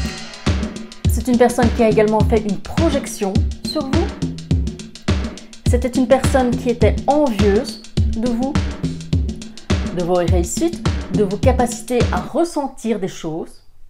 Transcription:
0.05 closed hi-hat soft
0.05 high conga medium
0.18 closed hi-hat medium
0.34 closed hi-hat medium
0.47 kick loud
0.47 snare loud
0.47 clap medium
0.47 closed hi-hat medium
0.62 closed hi-hat medium
0.62 high conga medium
0.76 closed hi-hat medium
0.76 muted conga soft
0.92 closed hi-hat soft
1.05 kick loud
1.05 closed hi-hat medium
1.05 high conga medium
1.21 closed hi-hat soft
1.33 closed hi-hat medium
1.33 muted conga soft
1.33 high conga medium
1.49 closed hi-hat soft
1.49 high conga medium
1.63 kick loud
1.63 snare loud
1.63 clap medium
1.63 closed hi-hat loud
1.63 muted conga soft
1.79 closed hi-hat soft
1.91 closed hi-hat medium
1.91 low conga medium
2.08 closed hi-hat medium
2.20 kick loud
2.20 closed hi-hat medium
2.20 muted conga soft
2.20 low conga medium
2.36 closed hi-hat soft
2.36 high conga medium
2.49 closed hi-hat medium
2.49 muted conga soft
2.65 closed hi-hat soft
2.78 kick loud
2.78 snare loud
2.78 clap medium
2.78 closed hi-hat medium
2.78 muted conga soft
2.93 closed hi-hat medium
2.93 high conga medium
3.07 closed hi-hat medium
3.07 muted conga soft
3.23 closed hi-hat medium
3.35 kick loud
3.35 closed hi-hat medium
3.35 muted conga soft
3.35 high conga medium
3.51 closed hi-hat soft
3.65 closed hi-hat medium
3.65 high conga medium
3.81 closed hi-hat soft
3.81 high conga medium
3.93 kick loud
3.93 snare loud
3.93 clap loud
3.93 closed hi-hat medium
4.09 closed hi-hat soft
4.22 closed hi-hat medium
4.22 low conga medium
4.38 closed hi-hat medium
4.51 kick loud
4.51 closed hi-hat medium
4.51 low conga medium
4.67 closed hi-hat soft
4.67 high conga medium
4.79 closed hi-hat medium
4.79 muted conga soft
4.95 closed hi-hat medium
5.08 kick loud
5.08 snare loud
5.08 clap medium
5.08 closed hi-hat medium
5.24 closed hi-hat medium
5.24 high conga medium
5.38 closed hi-hat medium
5.53 closed hi-hat soft
5.66 kick loud
5.66 closed hi-hat medium
5.66 muted conga soft
5.66 high conga medium
5.82 closed hi-hat soft
5.95 closed hi-hat medium
5.95 muted conga soft
5.95 high conga medium
6.11 closed hi-hat soft
6.11 high conga medium
6.24 kick loud
6.24 snare loud
6.24 clap loud
6.24 closed hi-hat medium
6.24 muted conga soft
6.40 closed hi-hat soft
6.52 closed hi-hat medium
6.52 muted conga soft
6.52 low conga medium
6.69 closed hi-hat soft
6.81 kick loud
6.81 closed hi-hat medium
6.81 low conga medium
6.97 closed hi-hat soft
6.97 high conga medium
7.10 closed hi-hat medium
7.26 closed hi-hat medium
7.39 kick loud
7.39 snare loud
7.39 clap medium
7.39 closed hi-hat medium
7.55 closed hi-hat medium
7.55 high conga medium
7.68 closed hi-hat medium
7.68 muted conga soft
7.84 closed hi-hat soft
7.97 kick loud
7.97 closed hi-hat medium
7.97 muted conga soft
7.97 high conga medium
8.13 closed hi-hat soft
8.26 closed hi-hat medium
8.26 muted conga soft
8.26 high conga medium
8.42 closed hi-hat soft
8.42 high conga medium
8.55 kick loud
8.55 snare loud
8.55 clap medium
8.55 closed hi-hat medium
8.71 closed hi-hat soft
8.83 open hi-hat medium
8.83 low conga medium
9.01 closed hi-hat medium
9.13 kick loud
9.13 closed hi-hat medium
9.13 muted conga soft
9.13 low conga medium
9.28 closed hi-hat soft
9.28 high conga medium
9.41 closed hi-hat medium
9.41 muted conga soft
9.57 closed hi-hat medium
9.70 kick loud
9.70 snare loud
9.70 clap medium
9.70 closed hi-hat medium
9.70 muted conga soft
9.85 closed hi-hat medium
9.85 high conga medium
9.99 closed hi-hat medium
9.99 muted conga soft
10.15 closed hi-hat soft
10.28 kick loud
10.28 closed hi-hat medium
10.28 high conga medium
10.44 closed hi-hat soft
10.57 closed hi-hat medium
10.57 high conga medium
10.73 closed hi-hat soft
10.73 high conga medium
10.86 kick loud
10.86 snare loud
10.86 clap loud
10.86 closed hi-hat medium
10.86 muted conga soft
11.01 closed hi-hat soft
11.14 closed hi-hat medium
11.14 low conga medium
11.31 closed hi-hat medium
11.43 kick loud
11.43 closed hi-hat medium
11.43 muted conga soft
11.43 low conga medium
11.59 closed hi-hat soft
11.59 high conga medium
11.72 closed hi-hat medium
11.72 muted conga soft
11.88 closed hi-hat medium
12.00 kick loud
12.00 snare loud
12.00 clap medium
12.00 closed hi-hat medium
12.00 muted conga soft
12.16 closed hi-hat medium
12.16 high conga medium

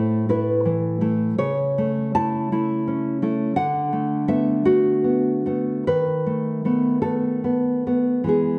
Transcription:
0.00 1.32 A2 medium
0.00 0.28 A3 soft
0.00 0.29 E4 soft
0.00 0.25 C5 medium
0.29 1.00 A3 soft
0.29 1.00 E4 medium
0.29 0.63 B4 medium
0.65 1.37 E3 soft
1.01 1.34 A3 soft
1.01 1.34 E4 medium
1.38 3.54 C#3 medium
1.38 2.14 C#5 medium
1.78 2.15 A3 medium
2.15 2.51 A3 soft
2.15 2.51 E4 medium
2.15 3.52 A5 loud
2.52 3.21 A3 soft
2.52 3.22 E4 medium
2.87 3.56 C#4 soft
3.22 3.53 A3 soft
3.22 3.53 E4 medium
3.56 5.83 D3 medium
3.56 4.25 F#5 medium
3.93 4.27 A3 soft
4.28 4.65 A3 soft
4.28 4.65 B3 medium
4.28 4.63 E5 medium
4.65 5.45 A3 medium
4.65 5.03 B3 medium
4.65 5.83 F#4 medium
5.04 5.45 B3 soft
5.46 5.83 A3 soft
5.46 5.83 B3 medium
5.87 8.25 D#3 medium
5.87 7.00 B4 medium
6.26 6.64 A3 soft
6.65 7.01 A3 soft
6.65 7.02 B3 soft
7.02 7.85 A3 soft
7.02 7.43 B3 soft
7.02 8.24 A4 medium
7.44 7.86 B3 soft
7.87 8.25 A3 soft
7.87 8.25 B3 soft
8.24 8.59 E3 soft
8.24 8.59 G#3 soft
8.24 8.59 B3 soft
8.28 8.59 G#4 medium

